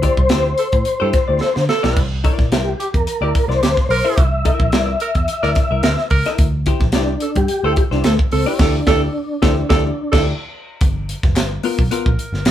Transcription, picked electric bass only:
0.17 C2
0.31 D2
0.73 A2
1.02 G2
1.29 D2
1.57 D3
1.84 B1
1.97 C2
2.38 A#1
2.52 C2
2.94 E2
3.21 D2
3.48 C2
3.62 D2
3.89 B1
4.18 C2
4.60 A#1
4.73 C2
5.15 E2
5.43 D2
5.71 C2
5.83 D2
6.11 C#2
6.39 D2
6.80 A#1
6.93 C2
7.36 G2
7.64 D2
7.91 C2
8.04 D2
8.33 C#2
8.59 D2
8.87 D2
9.42 D2
9.70 D2
10.13 D2
10.81 G1
11.24 F1
11.36 G1
11.79 B1
12.06 A#1
12.32 G1
12.46 A#1

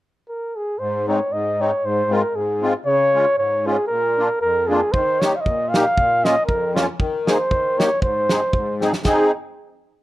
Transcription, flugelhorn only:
0.29 A#4
0.56 G#4
0.79 C5
1.08 C#5
1.33 D#5
1.61 C#5
1.85 C5
2.14 A#4
2.35 G#4
2.86 C#5
3.38 C#5
3.67 G#4
3.87 A#4
4.41 A#4
4.67 G#4
4.92 C5
5.20 C#5
5.35 F5
5.41 D#5
5.69 F5
6.24 D#5
6.46 A#4
7.29 C5
7.78 C#5
8.02 C5
9.05 G#4

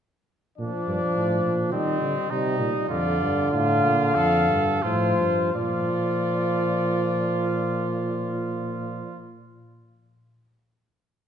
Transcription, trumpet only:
0.58 D4
1.72 C4
2.30 D#4
2.89 F4
3.51 F4
4.15 A4
4.83 F4
5.53 F4

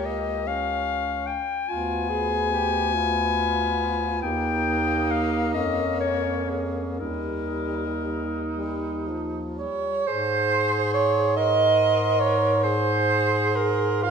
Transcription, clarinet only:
0.06 D#5
0.47 F5
1.27 G5
1.69 G#5
4.22 G5
5.11 F5
5.54 D#5
6.01 C#5
6.50 G#4
7.00 A#4
10.08 C6
11.38 C6
12.64 C6

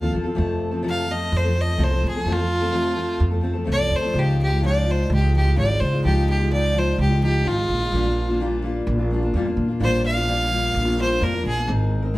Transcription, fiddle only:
Already playing: F5
0.89 F5
1.12 D#5
1.37 C5
1.61 D#5
1.84 C5
2.08 G#4
2.32 F4
3.72 D5
3.96 C5
4.19 G4
4.42 G4
4.66 D5
4.91 C5
5.14 G4
5.36 G4
5.58 D5
5.80 C5
6.04 G4
6.30 G4
6.52 D5
6.78 C5
7.01 G4
7.24 G4
7.47 F4
9.83 C5
10.06 F5
11.02 C5
11.23 A#4
11.47 G#4

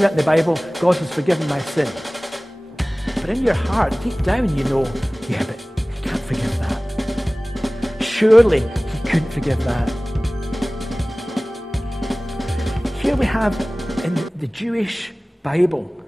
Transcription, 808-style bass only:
2.80 G1
3.07 D1
3.54 D2
3.73 G1
4.28 G1
4.57 D1
5.77 G1
6.06 D1
6.52 D2
6.70 G1
7.27 G1
7.55 D1
8.38 A#1
8.57 D2
8.76 G1
9.04 D1
9.50 D2
9.69 G1
10.24 G1
10.53 D1
11.74 G1
12.02 D1
12.48 D2
12.67 G1
13.22 G1
13.51 D1

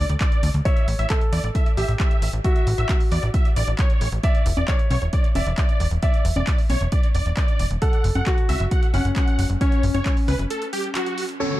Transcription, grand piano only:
Already playing: A4
0.65 C#5
1.10 A4
1.77 G4
2.44 F#4
4.24 E5
4.68 C#5
5.36 E5
6.03 E5
7.82 A4
8.27 F#4
8.94 C#4
9.61 C#4
11.40 A4

